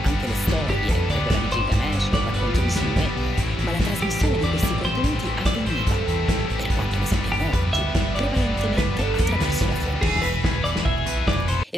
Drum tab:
CC |----------------|----------------|----------------|----------------|
HH |x-x-x-x-x-x-x-x-|x-x-x-x-x-x-x-x-|x-x-x-x-x-x-x-x-|x-x-x-x-x-x-x-x-|
SD |----o-------o---|----o-----o-o---|----o-------o---|----o-------o---|
BD |o---o---o---o---|o---o---o---o---|o---o---o---o---|o---o---o---o---|

CC |----------------|----------------|x---------------|
HH |x-x-x-x-x-x-x-x-|x-x-x-x-x-x-x-x-|--x---x---x---x-|
SD |----o-------o---|----o-----o-o---|----o--o----o---|
BD |o---o---o---o---|o---o---o---o---|o---o---o---o---|